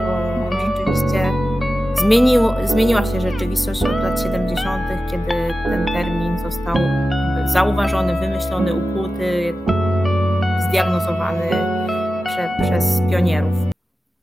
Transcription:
Already playing: F#1 F#2 F#3 A3 F#4 G#4 C#5 E5
0.52 D5
0.87 F#1 F#2 A3 B3 D4 F#4 B4 C#5
1.24 B4
1.61 C#5
1.98 D5
2.16 E5
2.69 A3 D4 F#4 B4
3.79 E1 E2 E3 A3 D4 E4 A4 B4
3.85 E5
4.57 G#5
5.31 A5
5.50 G#5
5.65 A3 D4 E4 B4
5.87 A5
6.04 A5
6.73 C#2 C#3 E3 G#3 C#4 E4 C#5 G#5
7.12 F#5
7.84 E5
8.58 G#3 C#4 E4 C#5
9.65 F#1 F#2 F#3 A3 F#4 G#4 A4 E5
10.05 D5
10.42 F#5
10.79 E5
11.50 F#3 A3 G#4 C#5 F#5
11.89 E5
12.26 F#5
12.59 F#1 F#2 F#3 B3 D4 A4 D5

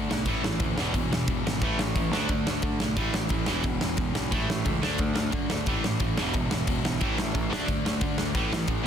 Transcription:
Already playing: D3 A3 D4
0.09 B1 D3 A3, snare
0.25 A1 A2 E3 A3, kick, crash
0.44 A1 A2 E3, snare
0.59 D2 A2 E3, kick, crash
0.75 E1 E2 B2, snare
0.80 E3
0.93 E1 E2 B2, kick, crash
1.10 E1 E2 B2, snare
1.28 E1 E2 B2, kick, crash
1.45 G#1 E2 B2, snare
1.61 A1 A2 E3 A3, kick, crash
1.78 A1 A2 E3, snare
1.95 A1 A2 E3, kick, crash
2.11 D2 D3 A3 D4, snare
2.29 D2 D3 A3, kick, crash
2.46 D3 A3, snare
2.62 D3 A3, kick, crash
2.79 B1 D3 A3, snare
2.96 A1 A2 E3 A3, kick, crash
3.14 A1 A2 E3, snare
3.29 A1 A2 E3, kick, crash
3.46 E1 E2 B2 E3, snare
3.63 E1 E2 B2, kick, crash
3.81 E1 E2 B2, snare
3.97 E1 E2 B2, kick, crash
4.15 B1 E2 B2, snare
4.31 A1 A2 E3 A3, kick, crash
4.47 A1 A2 E3, snare
4.65 C#2 A2 E3, kick, crash
4.82 D2 D3 A3 D4, snare
4.98 D2 D3 A3, kick, crash
5.15 D3 A3, snare
5.31 D3 A3, kick, crash
5.50 D2 D3 A3, snare
5.66 A1 A2 E3 A3, kick, crash
5.84 A1 A2 E3, snare
6.00 A1 A2 E3, kick, crash
6.17 E1 E2 B2 E3, snare
6.34 E1 E2 B2, kick, crash
6.51 E1 E2 B2, snare
6.67 E1 E2 B2, kick, crash
6.85 B1 E2 B2, snare
7.00 A1 A2 E3 A3, kick, crash
7.18 A1 A2 E3, snare
7.34 A1 A2 E3, kick, crash
7.50 D2 D3 A3 D4, snare
7.68 D2 D3 A3, kick, crash
7.85 D3 A3, snare
8.01 D3 A3, kick, crash
8.18 D2 D3 A3, snare
8.35 A1 A2 E3 A3, kick, crash
8.52 A1 A2 E3, snare
8.67 A1 A2 E3, kick, crash
8.83 E2 B2

